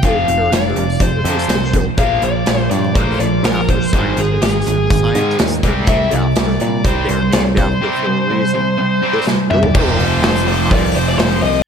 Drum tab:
CC |----------------|----------------|----------------|----------------|
HH |x-x-x-x-x-x-x-x-|x-x-x-x-x-x-x-x-|x-x-x-x-x-x-x-x-|x-x-x-x-x-x-x-x-|
SD |----o-------o---|----o-------o---|----o-------o---|----o-------o---|
T2 |----------------|----------------|----------------|----------------|
FT |----------------|----------------|----------------|----------------|
BD |o-------o-----o-|o-------o-----o-|o-------o-----o-|o-------o-----o-|

CC |----------------|x---------------|
HH |----------------|--o-o-o-o-o-o-o-|
SD |------------o---|----o-------o---|
T2 |--------------o-|----------------|
FT |---------------o|----------------|
BD |----------------|o-------o-------|